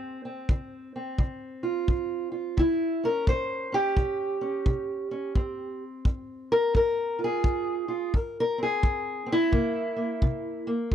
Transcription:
Already playing: steel-string acoustic guitar C#3 C4 C5
0.25 steel-string acoustic guitar C4
0.49 steel-string acoustic guitar C#3, kick
0.96 steel-string acoustic guitar C4
1.18 steel-string acoustic guitar C#3, kick
1.63 steel-string acoustic guitar F4
1.88 steel-string acoustic guitar C#3, kick
2.32 steel-string acoustic guitar F4
2.57 steel-string acoustic guitar C3 E4, kick
3.04 steel-string acoustic guitar C#4 A#4
3.27 steel-string acoustic guitar C3 C5, kick
3.72 steel-string acoustic guitar C#4 G4
3.97 steel-string acoustic guitar C3, kick
4.41 steel-string acoustic guitar C#4
4.66 steel-string acoustic guitar C3, kick
5.11 steel-string acoustic guitar C#4
5.35 steel-string acoustic guitar F2 C4, kick
6.05 steel-string acoustic guitar F2, kick
6.52 steel-string acoustic guitar A#4
6.74 steel-string acoustic guitar F2 A#4, kick
7.19 steel-string acoustic guitar F4
7.24 steel-string acoustic guitar G#4
7.44 steel-string acoustic guitar F2, kick
7.88 steel-string acoustic guitar F4
8.14 steel-string acoustic guitar F2 A#4, kick
8.40 steel-string acoustic guitar A#4
8.58 steel-string acoustic guitar C4
8.63 steel-string acoustic guitar G#4
8.83 steel-string acoustic guitar F2, kick
9.26 steel-string acoustic guitar C4
9.32 steel-string acoustic guitar E4
9.52 steel-string acoustic guitar C3 A#3, kick
9.96 steel-string acoustic guitar A#3
10.22 steel-string acoustic guitar C3, kick
10.67 steel-string acoustic guitar A#3
10.91 steel-string acoustic guitar F2 F4, kick

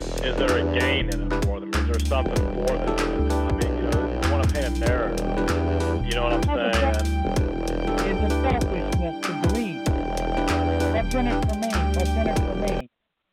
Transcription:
Already playing: wobble bass E1, analog synth pad G3 D4 E4
0.18 closed hi-hat
0.37 tine electric piano D4 E4 G4 B4, snare
0.49 wobble bass E2, clap, snare, closed hi-hat
0.80 tine electric piano D4 E4 G4 B4, open hi-hat
1.00 analog synth bass E1
1.12 closed hi-hat
1.31 tine electric piano D4 E4 G4 B4, clap
1.42 kick, closed hi-hat
1.74 analog synth bass D2, clap, closed hi-hat
1.94 closed hi-hat
2.00 closed hi-hat
2.05 string section G5, open hi-hat
2.25 wobble bass E1
2.36 tine electric piano D4 E4 G4 B4, kick, closed hi-hat
2.68 closed hi-hat
2.87 tine electric piano D4 E4 G4 A4, snare
2.99 clap, snare, closed hi-hat
3.19 analog synth bass D2
3.30 tine electric piano D4 E4 G4 B4, open hi-hat
3.50 analog synth bass B1, kick
3.61 wobble bass B1, kick, closed hi-hat
3.92 tine electric piano D4 E4 G4 B4, kick, closed hi-hat
4.24 analog synth bass E2, clap, closed hi-hat
4.43 kick, clap, closed hi-hat
4.49 closed hi-hat
4.55 analog synth bass B1, open hi-hat
4.62 open hi-hat
4.66 open hi-hat
4.75 open hi-hat
4.83 wobble bass E1, tine electric piano D4 E4 G4 B4, kick, closed hi-hat, open hi-hat
5.18 closed hi-hat
5.37 tine electric piano D4 E4 G4 B4, snare
5.49 wobble bass E2, clap, snare, closed hi-hat
5.80 tine electric piano D4 E4 G4 B4, open hi-hat
6.00 analog synth bass E1
6.11 closed hi-hat
6.31 tine electric piano D4 E4 G4 B4, clap
6.43 kick, closed hi-hat
6.74 analog synth bass D2, clap, closed hi-hat
6.94 closed hi-hat
6.99 closed hi-hat
7.05 open hi-hat
7.25 wobble bass E1
7.36 tine electric piano D4 E4 G4 B4, kick, closed hi-hat
7.68 closed hi-hat
7.87 tine electric piano D4 E4 G4 A4, snare
7.99 clap, snare, closed hi-hat
8.19 analog synth bass D2
8.30 tine electric piano D4 E4 G4 B4, open hi-hat
8.50 analog synth bass B1, kick
8.61 wobble bass G1, kick, closed hi-hat
8.92 kick, closed hi-hat
9.24 clap, closed hi-hat
9.44 tine electric piano D4 E4 G4 B4, kick, clap, closed hi-hat
9.49 closed hi-hat
9.55 open hi-hat
9.86 wobble bass E1, tine electric piano D4 E4 G4 B4, analog synth pad G4, kick, closed hi-hat
10.17 closed hi-hat
10.37 tine electric piano D4 E4 G4 B4, snare
10.49 wobble bass E2, clap, snare, closed hi-hat
10.80 tine electric piano D4 E4 G4 B4, open hi-hat
11.00 analog synth bass E1
11.11 closed hi-hat
11.31 tine electric piano D4 E4 G4 B4, clap
11.42 kick, closed hi-hat
11.49 closed hi-hat
11.53 closed hi-hat
11.63 closed hi-hat
11.70 clap, closed hi-hat
11.74 analog synth bass D2, closed hi-hat
11.94 closed hi-hat
12.00 closed hi-hat
12.05 open hi-hat
12.25 wobble bass E1
12.36 tine electric piano D4 E4 G4 B4, kick, closed hi-hat
12.68 closed hi-hat

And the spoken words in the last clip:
is there a gain in it for them? Is there something for them in it? I mean, you know, they want to paint a narrative. You know what I'm saying? Is the selfishness, the greed. What's in it for me? What's in it for me?